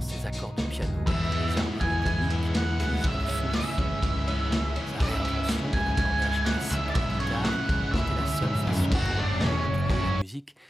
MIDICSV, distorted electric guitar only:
0, 0, Header, 1, 2, 480
1, 0, Start_track
1, 0, Tempo, 491400
1, 1047, Time_signature, 4, 2, 24, 8
1, 9980, End_track
2, 0, Start_track
2, 0, Title_t, "Distorted electric guitar"
2, 0, Program_c, 0, 30
2, 1043, Note_on_c, 0, 52, 92
2, 1051, Note_on_c, 0, 56, 96
2, 1058, Note_on_c, 0, 59, 97
2, 1059, Note_on_c, 0, 64, 99
2, 1277, Note_off_c, 0, 52, 0
2, 1281, Note_on_c, 0, 52, 82
2, 1283, Note_off_c, 0, 59, 0
2, 1286, Note_off_c, 0, 56, 0
2, 1290, Note_on_c, 0, 56, 85
2, 1295, Note_on_c, 0, 59, 88
2, 1297, Note_off_c, 0, 64, 0
2, 1301, Note_on_c, 0, 64, 88
2, 1512, Note_off_c, 0, 52, 0
2, 1514, Note_off_c, 0, 59, 0
2, 1515, Note_on_c, 0, 52, 79
2, 1517, Note_off_c, 0, 56, 0
2, 1521, Note_on_c, 0, 56, 67
2, 1526, Note_on_c, 0, 59, 81
2, 1529, Note_off_c, 0, 64, 0
2, 1533, Note_on_c, 0, 64, 82
2, 1751, Note_off_c, 0, 52, 0
2, 1755, Note_on_c, 0, 52, 76
2, 1756, Note_off_c, 0, 59, 0
2, 1760, Note_off_c, 0, 56, 0
2, 1763, Note_on_c, 0, 56, 87
2, 1768, Note_on_c, 0, 59, 76
2, 1769, Note_off_c, 0, 64, 0
2, 1773, Note_on_c, 0, 64, 86
2, 1988, Note_off_c, 0, 52, 0
2, 1992, Note_on_c, 0, 52, 92
2, 1994, Note_off_c, 0, 56, 0
2, 1996, Note_off_c, 0, 59, 0
2, 1998, Note_on_c, 0, 56, 78
2, 2007, Note_off_c, 0, 64, 0
2, 2007, Note_on_c, 0, 59, 93
2, 2010, Note_on_c, 0, 64, 98
2, 2239, Note_off_c, 0, 52, 0
2, 2240, Note_off_c, 0, 59, 0
2, 2243, Note_on_c, 0, 52, 73
2, 2248, Note_off_c, 0, 56, 0
2, 2252, Note_on_c, 0, 56, 83
2, 2252, Note_on_c, 0, 59, 81
2, 2254, Note_off_c, 0, 64, 0
2, 2258, Note_on_c, 0, 64, 91
2, 2480, Note_off_c, 0, 52, 0
2, 2483, Note_off_c, 0, 59, 0
2, 2484, Note_off_c, 0, 56, 0
2, 2484, Note_on_c, 0, 52, 86
2, 2487, Note_on_c, 0, 56, 92
2, 2494, Note_off_c, 0, 64, 0
2, 2494, Note_on_c, 0, 59, 85
2, 2498, Note_on_c, 0, 64, 96
2, 2721, Note_off_c, 0, 52, 0
2, 2725, Note_on_c, 0, 52, 76
2, 2729, Note_off_c, 0, 59, 0
2, 2730, Note_off_c, 0, 56, 0
2, 2733, Note_on_c, 0, 56, 65
2, 2741, Note_on_c, 0, 59, 68
2, 2744, Note_off_c, 0, 64, 0
2, 2747, Note_on_c, 0, 64, 68
2, 2962, Note_off_c, 0, 59, 0
2, 2963, Note_off_c, 0, 52, 0
2, 2967, Note_on_c, 0, 49, 91
2, 2970, Note_off_c, 0, 56, 0
2, 2973, Note_on_c, 0, 56, 104
2, 2982, Note_off_c, 0, 64, 0
2, 2983, Note_on_c, 0, 61, 105
2, 2986, Note_on_c, 0, 64, 111
2, 3205, Note_off_c, 0, 49, 0
2, 3208, Note_off_c, 0, 56, 0
2, 3209, Note_on_c, 0, 49, 82
2, 3212, Note_on_c, 0, 56, 90
2, 3217, Note_off_c, 0, 61, 0
2, 3220, Note_on_c, 0, 61, 88
2, 3221, Note_off_c, 0, 64, 0
2, 3224, Note_on_c, 0, 64, 93
2, 3449, Note_off_c, 0, 49, 0
2, 3453, Note_on_c, 0, 49, 69
2, 3457, Note_off_c, 0, 56, 0
2, 3461, Note_on_c, 0, 56, 74
2, 3462, Note_off_c, 0, 61, 0
2, 3466, Note_off_c, 0, 64, 0
2, 3466, Note_on_c, 0, 61, 78
2, 3470, Note_on_c, 0, 64, 78
2, 3691, Note_off_c, 0, 49, 0
2, 3695, Note_on_c, 0, 49, 79
2, 3697, Note_off_c, 0, 56, 0
2, 3701, Note_on_c, 0, 56, 78
2, 3706, Note_off_c, 0, 61, 0
2, 3708, Note_off_c, 0, 64, 0
2, 3710, Note_on_c, 0, 61, 85
2, 3712, Note_on_c, 0, 64, 85
2, 3924, Note_off_c, 0, 49, 0
2, 3928, Note_on_c, 0, 49, 84
2, 3929, Note_off_c, 0, 56, 0
2, 3933, Note_on_c, 0, 56, 77
2, 3939, Note_off_c, 0, 61, 0
2, 3943, Note_on_c, 0, 61, 88
2, 3946, Note_off_c, 0, 64, 0
2, 3950, Note_on_c, 0, 64, 97
2, 4161, Note_off_c, 0, 49, 0
2, 4164, Note_on_c, 0, 49, 78
2, 4168, Note_off_c, 0, 56, 0
2, 4172, Note_on_c, 0, 56, 92
2, 4173, Note_off_c, 0, 61, 0
2, 4177, Note_on_c, 0, 61, 83
2, 4178, Note_off_c, 0, 64, 0
2, 4182, Note_on_c, 0, 64, 91
2, 4404, Note_off_c, 0, 49, 0
2, 4408, Note_on_c, 0, 49, 82
2, 4409, Note_off_c, 0, 56, 0
2, 4413, Note_off_c, 0, 61, 0
2, 4413, Note_on_c, 0, 56, 95
2, 4417, Note_on_c, 0, 61, 102
2, 4421, Note_off_c, 0, 64, 0
2, 4425, Note_on_c, 0, 64, 94
2, 4646, Note_off_c, 0, 49, 0
2, 4649, Note_on_c, 0, 49, 69
2, 4651, Note_off_c, 0, 56, 0
2, 4654, Note_off_c, 0, 61, 0
2, 4655, Note_on_c, 0, 56, 72
2, 4658, Note_on_c, 0, 61, 85
2, 4663, Note_off_c, 0, 64, 0
2, 4667, Note_on_c, 0, 64, 75
2, 4882, Note_off_c, 0, 49, 0
2, 4886, Note_on_c, 0, 49, 95
2, 4888, Note_off_c, 0, 56, 0
2, 4892, Note_on_c, 0, 56, 96
2, 4893, Note_off_c, 0, 61, 0
2, 4897, Note_on_c, 0, 61, 101
2, 4899, Note_off_c, 0, 64, 0
2, 4903, Note_on_c, 0, 64, 98
2, 5132, Note_off_c, 0, 49, 0
2, 5136, Note_on_c, 0, 49, 81
2, 5142, Note_off_c, 0, 56, 0
2, 5144, Note_off_c, 0, 61, 0
2, 5146, Note_on_c, 0, 56, 92
2, 5148, Note_on_c, 0, 61, 97
2, 5149, Note_off_c, 0, 64, 0
2, 5153, Note_on_c, 0, 64, 92
2, 5367, Note_off_c, 0, 49, 0
2, 5371, Note_on_c, 0, 49, 73
2, 5375, Note_off_c, 0, 56, 0
2, 5379, Note_on_c, 0, 56, 74
2, 5382, Note_off_c, 0, 61, 0
2, 5384, Note_off_c, 0, 64, 0
2, 5386, Note_on_c, 0, 61, 70
2, 5388, Note_on_c, 0, 64, 86
2, 5596, Note_off_c, 0, 49, 0
2, 5600, Note_on_c, 0, 49, 77
2, 5607, Note_off_c, 0, 56, 0
2, 5610, Note_off_c, 0, 61, 0
2, 5611, Note_on_c, 0, 56, 89
2, 5614, Note_on_c, 0, 61, 82
2, 5619, Note_off_c, 0, 64, 0
2, 5623, Note_on_c, 0, 64, 91
2, 5825, Note_off_c, 0, 49, 0
2, 5831, Note_off_c, 0, 56, 0
2, 5837, Note_on_c, 0, 49, 88
2, 5843, Note_on_c, 0, 56, 92
2, 5845, Note_off_c, 0, 61, 0
2, 5845, Note_off_c, 0, 64, 0
2, 5849, Note_on_c, 0, 61, 102
2, 5856, Note_on_c, 0, 64, 99
2, 6061, Note_off_c, 0, 49, 0
2, 6070, Note_off_c, 0, 56, 0
2, 6073, Note_on_c, 0, 49, 79
2, 6081, Note_off_c, 0, 64, 0
2, 6081, Note_on_c, 0, 56, 82
2, 6082, Note_off_c, 0, 61, 0
2, 6086, Note_on_c, 0, 61, 96
2, 6093, Note_on_c, 0, 64, 91
2, 6304, Note_off_c, 0, 49, 0
2, 6305, Note_off_c, 0, 56, 0
2, 6316, Note_on_c, 0, 49, 81
2, 6317, Note_on_c, 0, 56, 89
2, 6318, Note_off_c, 0, 61, 0
2, 6318, Note_off_c, 0, 64, 0
2, 6322, Note_on_c, 0, 61, 99
2, 6330, Note_on_c, 0, 64, 106
2, 6534, Note_off_c, 0, 49, 0
2, 6539, Note_off_c, 0, 56, 0
2, 6546, Note_on_c, 0, 49, 77
2, 6551, Note_on_c, 0, 56, 77
2, 6552, Note_off_c, 0, 64, 0
2, 6554, Note_off_c, 0, 61, 0
2, 6558, Note_on_c, 0, 61, 80
2, 6563, Note_on_c, 0, 64, 78
2, 6768, Note_off_c, 0, 49, 0
2, 6774, Note_off_c, 0, 56, 0
2, 6780, Note_on_c, 0, 49, 112
2, 6781, Note_off_c, 0, 61, 0
2, 6786, Note_on_c, 0, 56, 112
2, 6789, Note_off_c, 0, 64, 0
2, 6793, Note_on_c, 0, 61, 97
2, 6800, Note_on_c, 0, 64, 100
2, 7006, Note_off_c, 0, 49, 0
2, 7011, Note_off_c, 0, 56, 0
2, 7018, Note_on_c, 0, 49, 83
2, 7022, Note_on_c, 0, 56, 92
2, 7024, Note_off_c, 0, 61, 0
2, 7027, Note_off_c, 0, 64, 0
2, 7035, Note_on_c, 0, 61, 94
2, 7039, Note_on_c, 0, 64, 94
2, 7244, Note_off_c, 0, 49, 0
2, 7255, Note_on_c, 0, 49, 77
2, 7258, Note_off_c, 0, 56, 0
2, 7258, Note_off_c, 0, 61, 0
2, 7265, Note_off_c, 0, 64, 0
2, 7270, Note_on_c, 0, 56, 74
2, 7270, Note_on_c, 0, 61, 83
2, 7277, Note_on_c, 0, 64, 96
2, 7495, Note_off_c, 0, 49, 0
2, 7504, Note_off_c, 0, 56, 0
2, 7507, Note_on_c, 0, 49, 79
2, 7509, Note_off_c, 0, 61, 0
2, 7516, Note_off_c, 0, 64, 0
2, 7516, Note_on_c, 0, 56, 84
2, 7520, Note_on_c, 0, 61, 88
2, 7528, Note_on_c, 0, 64, 92
2, 7743, Note_off_c, 0, 49, 0
2, 7749, Note_off_c, 0, 56, 0
2, 7755, Note_on_c, 0, 49, 98
2, 7756, Note_off_c, 0, 61, 0
2, 7760, Note_on_c, 0, 56, 97
2, 7762, Note_off_c, 0, 64, 0
2, 7767, Note_on_c, 0, 61, 88
2, 7773, Note_on_c, 0, 64, 117
2, 7981, Note_off_c, 0, 49, 0
2, 7991, Note_off_c, 0, 56, 0
2, 7993, Note_on_c, 0, 49, 77
2, 7994, Note_off_c, 0, 61, 0
2, 8003, Note_off_c, 0, 64, 0
2, 8003, Note_on_c, 0, 56, 82
2, 8006, Note_on_c, 0, 61, 95
2, 8014, Note_on_c, 0, 64, 100
2, 8228, Note_off_c, 0, 49, 0
2, 8229, Note_off_c, 0, 56, 0
2, 8237, Note_off_c, 0, 61, 0
2, 8240, Note_on_c, 0, 49, 102
2, 8241, Note_off_c, 0, 64, 0
2, 8241, Note_on_c, 0, 56, 100
2, 8249, Note_on_c, 0, 61, 102
2, 8253, Note_on_c, 0, 64, 101
2, 8458, Note_off_c, 0, 49, 0
2, 8466, Note_off_c, 0, 56, 0
2, 8470, Note_on_c, 0, 49, 76
2, 8471, Note_off_c, 0, 61, 0
2, 8477, Note_off_c, 0, 64, 0
2, 8478, Note_on_c, 0, 56, 77
2, 8483, Note_on_c, 0, 61, 75
2, 8488, Note_on_c, 0, 64, 81
2, 8701, Note_off_c, 0, 49, 0
2, 8705, Note_off_c, 0, 56, 0
2, 8707, Note_off_c, 0, 61, 0
2, 8710, Note_off_c, 0, 64, 0
2, 8712, Note_on_c, 0, 42, 100
2, 8721, Note_on_c, 0, 49, 99
2, 8725, Note_on_c, 0, 54, 118
2, 9187, Note_off_c, 0, 42, 0
2, 9191, Note_on_c, 0, 40, 89
2, 9192, Note_off_c, 0, 49, 0
2, 9194, Note_off_c, 0, 54, 0
2, 9201, Note_on_c, 0, 47, 95
2, 9202, Note_on_c, 0, 52, 97
2, 9427, Note_off_c, 0, 40, 0
2, 9432, Note_off_c, 0, 47, 0
2, 9433, Note_off_c, 0, 52, 0
2, 9435, Note_on_c, 0, 42, 57
2, 9438, Note_on_c, 0, 49, 63
2, 9628, Note_off_c, 0, 42, 0
2, 9630, Note_off_c, 0, 49, 0
2, 9668, Note_on_c, 0, 42, 85
2, 9675, Note_on_c, 0, 49, 109
2, 9679, Note_on_c, 0, 54, 99
2, 9980, Note_off_c, 0, 42, 0
2, 9980, Note_off_c, 0, 49, 0
2, 9980, Note_off_c, 0, 54, 0
2, 9980, End_track
0, 0, End_of_file